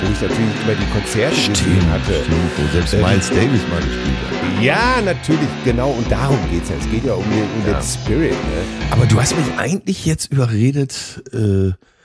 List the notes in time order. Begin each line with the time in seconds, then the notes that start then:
0.04 D3 A3 D4, kick, ride
0.29 D3 A3 D4, snare, ride
0.54 D3 A3 D4, snare, ride
0.78 B2 F#3 B3, kick, crash
1.02 B2 F#3 B3
1.07 ride
1.28 B2 F#3 B3, snare, ride
1.55 B2 F#3 B3, ride
1.79 B2 F#3 B3, kick, ride
2.05 B2 F#3 B3, kick, ride
2.28 B2 F#3 B3, snare, ride
2.55 B2 F#3 B3, ride
2.81 B2 F#3 B3, kick, ride
3.05 B2 F#3 B3, ride
3.31 B2 F#3 B3, snare, ride
3.56 B2 F#3 B3, ride
3.81 B2 F#3 B3, kick, ride
4.05 B2 F#3, kick, ride
4.09 B3
4.31 B2 F#3 B3, snare
4.43 high tom
4.56 B2 F#3 B3, mid tom
4.69 floor tom
4.81 E2 B2, kick, crash
4.96 E2 B2
5.30 D3 A3, snare, open hi-hat
5.34 D4
5.68 E2 B2 E3, kick
5.80 open hi-hat
6.05 B2 F#3, kick
6.17 muted distorted electric guitar stroke
6.30 snare, open hi-hat
6.42 E2 B2 E3, kick
6.80 A2 E3, kick, open hi-hat
6.93 E2 B2
7.06 E2 B2
7.18 snare
7.30 D3 A3 D4, snare, open hi-hat
7.68 E2 B2, kick
7.82 E2 B2, open hi-hat
8.05 G2 D3 G3, kick
8.31 snare, open hi-hat
8.42 A2 E3 A3, kick
8.79 G2 D3, kick, crash
8.93 G2 D3
9.19 snare
9.30 E3 B3 E4, snare, open hi-hat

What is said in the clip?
wo ich natürlich immer die Konzerte gesehen hatte. stimmt, wo selbst Ähm, Miles Davis mal gespielt hat. Ja, natürlich, genau. Und darum geht's ja. Es geht ja um den, um Ja. den Spirit, ne? Aber du hast mich eigentlich jetzt überredet, äh,